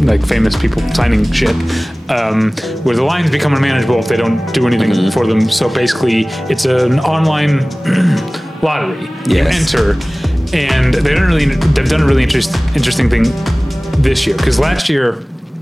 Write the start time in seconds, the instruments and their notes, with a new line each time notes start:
Already playing: wobble bass D2
0.09 kick, closed hi-hat, ride
0.22 wobble bass G1, clap, closed hi-hat
0.32 open hi-hat, ride
0.45 closed hi-hat, ride
0.55 kick, snare, clap, closed hi-hat, ride
0.68 wobble bass E1, closed hi-hat
0.78 synth stab G3 E4 F#4 B4, open hi-hat, ride
0.91 wobble bass E1, finger snap, snare, closed hi-hat
1.01 wobble bass E1, kick, snare, closed hi-hat, ride
1.14 snare, closed hi-hat, ride
1.23 snare, open hi-hat, ride
1.37 snare, closed hi-hat, ride
1.47 wobble bass E2, snare, clap, closed hi-hat, ride
1.60 finger snap, snare, closed hi-hat
1.70 snare, open hi-hat, ride
1.83 snare, closed hi-hat
1.93 string section G2 E3 F#3, ambient pad E4, shaker
2.07 ambient pad A4, shaker
2.17 shaker
2.30 shaker
2.38 ambient pad D5, shaker
2.44 ambient pad G5
2.53 shaker
2.63 synth stab G3 E4 F#4 B4, shaker
2.76 shaker
2.86 shaker
2.99 shaker
3.10 shaker
3.22 shaker
3.33 shaker
3.45 shaker
3.56 shaker
3.69 shaker
3.79 shaker
3.92 shaker
4.02 shaker
4.15 shaker
4.25 shaker
4.38 shaker
4.47 synth stab G3 E4 F#4 B4, shaker
4.61 shaker
4.71 shaker
4.84 shaker
4.94 shaker
5.07 shaker
5.17 shaker
5.30 shaker
5.40 shaker
5.53 shaker
5.63 string section G3, riser, shaker
5.76 shaker
5.86 shaker
5.99 shaker
6.09 shaker
6.22 shaker
6.32 synth stab G3 E4 F#4 B4, shaker
6.38 ambient pad C#5
6.45 shaker
6.55 shaker
6.68 shaker
6.79 shaker
6.92 shaker
7.02 shaker
7.15 shaker
7.25 shaker
7.38 shaker
7.48 shaker
7.61 shaker
7.71 shaker
7.84 shaker
7.94 shaker
8.07 shaker
8.17 synth stab G3 E4 F#4 B4, shaker
8.30 shaker
9.32 wobble bass E1, string section E3 F#3 G3, kick, closed hi-hat, crash, ride, impact, shaker
9.46 shaker
9.55 snare, open hi-hat, ride, shaker
9.68 snare, closed hi-hat, shaker
9.78 wobble bass F#1, kick, snare, clap, closed hi-hat, ride, shaker
9.91 ambient pad D5, closed hi-hat, ride, shaker
10.01 finger snap, clap, open hi-hat, ride, shaker
10.14 snare, closed hi-hat, shaker
10.24 wobble bass E2, kick, closed hi-hat, ride, shaker
10.37 closed hi-hat, shaker
10.47 open hi-hat, shaker
10.60 closed hi-hat, shaker
10.70 wobble bass G1, kick, snare, clap, closed hi-hat, ride, shaker
10.83 finger snap, closed hi-hat, ride, shaker
10.93 snare, open hi-hat, ride, shaker
11.06 wobble bass E1, closed hi-hat, ride, shaker
11.16 kick, closed hi-hat, ride, shaker
11.29 wobble bass E1, clap, closed hi-hat, shaker
11.39 open hi-hat, ride, shaker
11.52 closed hi-hat, ride, shaker
11.62 wobble bass F#1, kick, snare, clap, closed hi-hat, ride, shaker
11.76 closed hi-hat, shaker
11.86 wobble bass D2, open hi-hat, ride, shaker
11.99 snare, closed hi-hat, shaker
12.08 kick, closed hi-hat, ride, shaker
12.22 closed hi-hat, shaker
12.32 snare, open hi-hat, ride, shaker
12.45 snare, closed hi-hat, shaker
12.54 wobble bass E1, kick, snare, clap, closed hi-hat, ride, shaker
12.68 finger snap, snare, closed hi-hat, shaker
12.78 open hi-hat, ride, shaker
12.91 snare, closed hi-hat, shaker
13.01 wobble bass E1, kick, closed hi-hat, ride, shaker
13.15 shaker
13.24 snare, open hi-hat, ride, shaker
13.37 snare, closed hi-hat, shaker
13.47 wobble bass F#1, kick, snare, clap, closed hi-hat, ride, shaker
13.60 closed hi-hat, ride, shaker
13.70 open hi-hat, ride, shaker
13.83 snare, closed hi-hat, shaker
13.93 wobble bass E2, kick, closed hi-hat, ride, shaker
14.07 closed hi-hat, shaker
14.16 open hi-hat, shaker
14.30 closed hi-hat, shaker
14.39 wobble bass G1, kick, snare, clap, closed hi-hat, ride, shaker
14.53 finger snap, closed hi-hat, ride, shaker
14.62 snare, open hi-hat, ride, shaker
14.76 wobble bass E1, closed hi-hat, shaker